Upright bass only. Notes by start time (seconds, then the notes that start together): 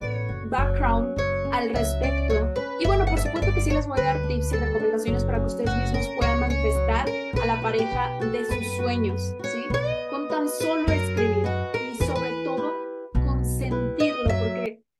0.00 A1
0.29 F#1
0.58 F#1
1.17 F#1
1.74 C#2
2.85 G1
3.42 G1
3.97 D2
5.08 F#1
5.64 F#1
6.21 C#2
7.33 B1
7.92 B1
8.50 F#2
9.70 B1
10.87 F#2
12.00 E2
13.15 B1
14.26 F#2